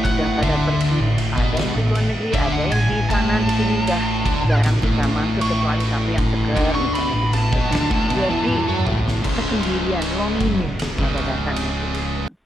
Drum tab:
CC |----------------|----------------|----------------|x---------------|
RD |x-x-x-x-x-x-x-x-|x-x-x-x-x-x-x-x-|x-x-x-x-x-x-----|--x-x-x-x-x-x-x-|
SD |--------o-------|--------o-------|--------o------o|--------o-------|
T1 |----------------|----------------|------------o---|----------------|
T2 |----------------|----------------|--------------o-|----------------|
BD |o-o----o----o---|o-----o--o------|o-o----o-o------|o-----o--o------|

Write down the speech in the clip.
sudah pada pergi. Ada yang di luar negeri, ada yang di sana, di sini udah jarang bisa masuk kecuali satu yang dekat misalnya gitu-gitu. Jadi kesendirian, loneliness pada dasarnya tuh gitu.